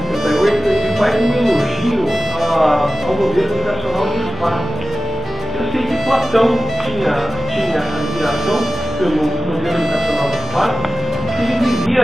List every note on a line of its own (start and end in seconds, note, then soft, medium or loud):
0.00 2.07 D2 medium
0.00 2.07 D3 medium
0.00 0.15 E3 medium
0.00 0.16 G3 medium
0.00 0.16 C4 medium
0.00 0.15 E4 medium
0.00 0.16 C5 medium
0.14 0.47 D2 medium
0.14 0.47 A2 medium
0.14 0.45 D3 medium
0.14 0.47 A3 medium
0.14 0.48 D4 medium
0.14 0.50 E4 medium
0.14 0.48 D5 loud
0.47 0.63 D3 medium
0.47 0.63 A3 medium
0.47 0.64 D4 medium
0.47 0.64 E4 medium
0.47 0.62 E5 medium
0.63 0.95 D2 medium
0.63 0.95 A2 medium
0.63 0.94 D3 medium
0.63 0.94 A3 medium
0.63 0.96 D4 medium
0.63 0.97 E4 medium
0.63 0.97 E5 loud
0.95 1.11 D3 medium
0.95 1.11 A3 medium
0.95 1.12 D4 medium
0.95 1.12 E4 medium
0.95 1.13 D5 medium
1.11 1.43 D2 medium
1.11 1.43 A2 medium
1.11 1.42 D3 medium
1.11 1.43 A3 medium
1.11 1.44 D4 medium
1.11 1.46 E4 medium
1.11 1.43 E5 medium
1.43 1.58 D3 medium
1.43 1.59 A3 medium
1.43 1.59 D4 medium
1.43 1.60 E4 medium
1.43 1.61 E5 medium
1.58 1.90 D2 medium
1.58 1.91 A2 medium
1.58 1.89 D3 medium
1.58 1.90 A3 medium
1.58 1.91 D4 medium
1.58 1.93 E4 medium
1.58 1.93 D5 medium
1.90 2.06 D3 medium
1.90 2.07 A3 medium
1.90 2.07 D4 medium
1.90 2.07 E4 medium
1.90 2.06 A4 medium
2.06 9.70 D2 medium
2.06 2.38 C3 medium
2.06 9.69 D3 medium
2.06 2.37 E3 medium
2.06 2.37 G3 medium
2.06 2.39 C4 medium
2.06 2.41 E4 medium
2.06 2.36 E5 loud
2.37 2.52 E3 medium
2.37 2.53 G3 medium
2.37 2.54 C4 medium
2.37 2.54 E4 medium
2.37 2.56 D5 medium
2.53 2.85 C3 medium
2.53 2.84 E3 medium
2.53 2.85 G3 medium
2.53 2.85 C4 medium
2.53 2.88 E4 medium
2.53 2.89 C5 medium
2.84 2.99 E3 medium
2.84 3.00 G3 medium
2.84 3.01 C4 medium
2.84 3.01 E4 medium
2.84 3.05 E5 medium
3.00 3.33 C3 medium
3.00 3.31 E3 medium
3.00 3.32 G3 medium
3.00 3.33 C4 medium
3.00 3.35 E4 medium
3.00 3.18 C5 medium
3.20 3.34 C5 medium
3.31 3.48 E3 medium
3.31 3.48 G3 medium
3.31 3.49 C4 medium
3.31 3.49 E4 medium
3.36 3.50 A#4 medium
3.48 3.81 C3 medium
3.48 3.79 E3 medium
3.48 3.80 G3 medium
3.48 3.81 C4 medium
3.48 3.83 E4 medium
3.48 3.80 C5 medium
3.80 3.96 E3 medium
3.80 3.97 G3 medium
3.80 3.97 C4 medium
3.80 3.97 E4 medium
3.80 4.00 C5 medium
3.96 4.28 D2 medium
3.96 4.28 A2 medium
3.96 4.26 D3 medium
3.96 4.27 A3 medium
3.96 4.28 D4 medium
3.96 4.30 E4 medium
3.96 4.28 A4 medium
4.27 4.44 D3 medium
4.27 4.45 A3 medium
4.27 4.45 D4 medium
4.27 4.33 F4 medium
4.31 4.45 E4 medium
4.31 4.48 G4 medium
4.44 4.76 D2 medium
4.44 4.77 A2 medium
4.44 4.74 D3 medium
4.44 4.76 A3 medium
4.44 4.77 D4 medium
4.44 4.79 E4 medium
4.44 4.78 A4 medium
4.76 4.92 D3 medium
4.76 4.92 A3 medium
4.76 4.92 D4 medium
4.76 4.93 E4 medium
4.80 4.97 A#4 medium
4.92 5.24 D2 medium
4.92 5.24 A2 medium
4.92 5.21 D3 medium
4.92 5.22 A3 medium
4.92 5.23 D4 medium
4.92 5.25 E4 medium
4.92 5.24 A4 medium
5.22 5.39 D3 medium
5.22 5.40 A3 medium
5.22 5.40 D4 medium
5.22 5.41 E4 medium
5.22 5.43 G4 medium
5.39 5.72 D2 medium
5.39 5.72 A2 medium
5.39 5.69 D3 medium
5.39 5.71 A3 medium
5.39 5.72 D4 medium
5.39 5.74 E4 medium
5.39 5.92 A4 medium
5.71 5.87 D3 medium
5.71 5.88 A3 medium
5.71 5.88 D4 medium
5.71 5.89 E4 medium
5.87 6.20 C3 medium
5.87 6.19 E3 medium
5.87 6.19 G3 medium
5.87 6.20 C4 medium
5.87 6.22 E4 medium
5.87 6.24 E5 loud
6.19 6.34 E3 medium
6.19 6.35 G3 medium
6.19 6.35 C4 medium
6.19 6.36 E4 medium
6.19 6.36 D5 medium
6.35 6.67 C3 medium
6.35 6.66 E3 medium
6.35 6.67 G3 medium
6.35 6.68 C4 medium
6.35 6.70 E4 medium
6.35 6.71 C5 medium
6.67 6.83 E3 soft
6.67 6.83 G3 medium
6.67 6.84 C4 medium
6.67 6.85 E4 medium
6.67 6.86 E5 medium
6.83 7.15 C3 medium
6.83 7.13 E3 medium
6.83 7.14 G3 medium
6.83 7.15 C4 medium
6.83 7.17 E4 medium
6.83 6.99 C5 medium
7.00 7.14 C5 medium
7.14 7.29 E3 medium
7.14 7.30 G3 medium
7.14 7.31 C4 medium
7.14 7.31 E4 medium
7.14 7.30 A#4 medium
7.30 7.63 C3 medium
7.30 7.61 E3 medium
7.30 7.62 G3 medium
7.30 7.63 C4 medium
7.30 7.65 E4 medium
7.30 7.50 C5 medium
7.48 7.80 E5 medium
7.61 7.78 E3 medium
7.61 7.79 G3 medium
7.61 7.80 C4 medium
7.61 7.80 E4 medium
7.79 8.11 D2 medium
7.79 8.11 A2 medium
7.79 8.09 D3 medium
7.79 8.10 A3 medium
7.79 8.11 D4 medium
7.79 8.13 E4 medium
7.79 9.35 D5 loud
8.10 8.26 D3 soft
8.10 8.26 A3 medium
8.10 8.27 D4 medium
8.10 8.27 E4 medium
8.25 8.58 D2 medium
8.25 8.58 A2 medium
8.25 8.56 D3 medium
8.25 8.57 A3 medium
8.25 8.58 D4 medium
8.25 8.60 E4 medium
8.57 8.73 D3 medium
8.57 8.74 A3 medium
8.57 8.74 D4 medium
8.57 8.75 E4 medium
8.73 9.06 D2 medium
8.73 9.06 A2 medium
8.73 9.05 D3 medium
8.73 9.06 A3 medium
8.73 9.07 D4 medium
8.73 9.09 E4 medium
9.06 9.22 D3 medium
9.06 9.23 A3 medium
9.06 9.23 D4 medium
9.06 9.24 E4 medium
9.23 9.54 D2 medium
9.23 9.55 A2 medium
9.23 9.52 D3 medium
9.23 9.53 A3 medium
9.23 9.54 D4 medium
9.23 9.56 E4 medium
9.53 9.70 D3 medium
9.53 9.70 A3 medium
9.53 9.71 D4 medium
9.53 9.71 E4 medium
9.64 9.71 F5 medium
9.64 9.73 F5 medium
9.70 11.86 D2 medium
9.70 10.02 C3 medium
9.70 11.86 D3 medium
9.70 10.01 E3 medium
9.70 10.01 G3 medium
9.70 10.03 C4 medium
9.70 10.05 E4 medium
9.70 10.30 E5 medium
9.70 10.33 E5 medium
9.70 10.35 E5 loud
10.01 10.16 E3 medium
10.01 10.17 G3 medium
10.01 10.18 C4 medium
10.01 10.18 E4 medium
10.17 10.49 C3 medium
10.17 10.48 E3 medium
10.17 10.49 G3 medium
10.17 10.49 C4 medium
10.17 10.51 E4 medium
10.33 10.68 D5 medium
10.33 10.63 D5 medium
10.48 10.64 E3 medium
10.48 10.65 G3 medium
10.48 10.65 C4 medium
10.48 10.66 E4 medium
10.64 10.97 C3 medium
10.64 10.96 E3 medium
10.64 10.96 G3 medium
10.64 10.98 C4 medium
10.64 10.99 E4 medium
10.64 11.31 C5 medium
10.64 11.10 C5 medium
10.64 11.29 C5 medium
10.97 11.12 E3 medium
10.97 11.12 G3 medium
10.97 11.12 C4 medium
10.97 11.13 E4 medium
11.12 11.45 C3 medium
11.12 11.43 E3 medium
11.12 11.44 G3 medium
11.12 11.45 C4 medium
11.12 11.47 E4 medium
11.12 11.27 D5 medium
11.28 11.60 E5 medium
11.28 11.58 E5 medium
11.28 11.62 E5 medium
11.44 11.60 E3 medium
11.44 11.61 G3 medium
11.44 11.61 C4 medium
11.44 11.61 E4 medium
11.59 11.86 D2 medium
11.59 11.86 A2 medium
11.59 11.86 D3 medium
11.59 11.86 A3 medium
11.59 11.86 D4 medium
11.59 11.86 E4 medium
11.59 11.86 D5 medium
11.59 11.86 D5 loud